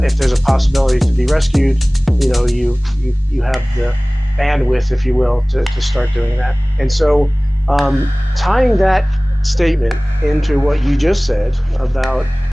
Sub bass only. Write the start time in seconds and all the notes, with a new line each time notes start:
0.22 F1
0.62 F1
0.75 F1
1.28 F1
1.81 F1
2.34 F1
2.61 G1
11.10 F1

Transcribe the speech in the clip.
if there's a possibility to be rescued you know you you you have the bandwidth if you will to, to start doing that. And so um, tying that statement into what you just said about